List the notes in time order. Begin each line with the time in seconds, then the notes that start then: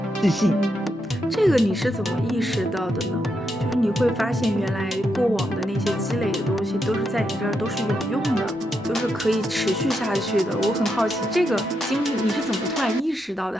Already playing: C3 E3 G3 C4 D4 E4 G4 D5
0.04 G3
0.15 G4
0.28 G3
0.39 G3 D5
0.51 G3
0.63 G4
0.75 G3
0.87 A2 E3 A3 B3 E4 A4, kick
0.99 A3
1.03 B5
1.10 B3, mid tom, open hi-hat
1.23 E4
1.34 C3 B3 A4 E5, kick
1.47 A3, mid tom
1.58 A3, open hi-hat
1.71 A3
1.82 B3, kick, mid tom
1.94 E4
2.06 C3 B3 A4, open hi-hat
2.18 A3, mid tom
2.29 A3 C4, kick
2.42 A3
2.53 B3, mid tom, open hi-hat
2.66 E4
2.77 E4 A4, kick
2.89 A3, mid tom
3.01 A3, open hi-hat
3.13 A3 E4
3.25 C3 B3 A4, kick, mid tom
3.37 E4
3.48 A4, open hi-hat
3.61 A3, mid tom
3.72 A3, kick
3.85 A3
3.96 B3, mid tom, open hi-hat
4.09 E4
4.20 C4 A4, kick
4.32 A3, mid tom
4.44 A3, open hi-hat
4.56 A3
4.67 C3 G3 C4 D4 E4 G4, kick, mid tom
4.80 G4
4.85 G4
4.91 C5, open hi-hat
5.04 G3 G4, mid tom
5.15 E3 G3 C4 G4 D5, kick
5.28 G3
5.39 C4, mid tom, open hi-hat
5.51 G4
5.63 C5, kick
5.75 G3, mid tom
5.86 E3 G3 C4 G4, open hi-hat
5.99 G3
6.10 C4 E4, kick, mid tom
6.23 G4
6.34 C5, open hi-hat
6.46 G3, mid tom
6.58 G3 G4, kick
6.70 G3
6.82 C4, mid tom, open hi-hat
6.94 G4
7.06 E3 C4 G4 C5, kick
7.18 G3, mid tom
7.29 G3, open hi-hat
7.42 G3
7.53 C4, kick, mid tom
7.66 G4
7.77 C5, open hi-hat
7.89 E3 G3 C4 G4, mid tom
8.01 G3 D4, kick, open hi-hat
8.13 G3
8.25 C3 B3 C4 A4, mid tom, open hi-hat
8.37 G4
8.48 A2 E3 C4 E4 A4 B4, kick, riser, shaker
8.61 A3, shaker
8.72 A3, mid tom, open hi-hat, shaker
8.85 A3 E4 E5, shaker
8.96 C3 B3 A4, kick, clap, shaker
9.09 E4, mid tom, shaker
9.20 A4, open hi-hat, shaker
9.26 B5
9.32 A3, shaker
9.44 E4 A4, kick, mid tom, shaker
9.56 A3, shaker
9.68 A3, open hi-hat, shaker
9.80 A3 E4, mid tom, shaker
9.91 C3 B3 A4, kick, clap, shaker
10.04 E4, shaker
10.15 A4, mid tom, open hi-hat, shaker
10.28 A3, shaker
10.39 E4 A4, kick, shaker
10.51 A3, mid tom, shaker
10.63 A3, open hi-hat, shaker
10.75 A3 E4, shaker
10.87 C3 B3 A4, kick, clap, mid tom, shaker
10.99 E4, shaker
11.10 A4, open hi-hat, shaker
11.23 A3, mid tom, shaker
11.34 E4 A4, kick, shaker
11.47 A3, shaker
11.58 A3, mid tom, open hi-hat, shaker
11.70 A3 E4, shaker
11.82 C3 B3 A4, kick, clap, shaker
11.94 E4, mid tom, shaker
12.06 A4, open hi-hat, shaker
12.18 A3, shaker
12.29 C3 G3 B3 C4 D4 E4 A4, kick, mid tom, shaker
12.42 A3, shaker
12.53 A3, open hi-hat, shaker
12.66 A3 E4 G4, mid tom, shaker
12.77 C3 B3 E4 A4, kick, clap, shaker
12.89 A3, shaker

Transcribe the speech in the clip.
自信。嗯，这个你是怎么意识到的呢？就是你会发现，原来过往的那些积累的东西，都是在你这儿都是有用的，都是可以持续下去的。我很好奇，这个经历你是怎么突然意识到的？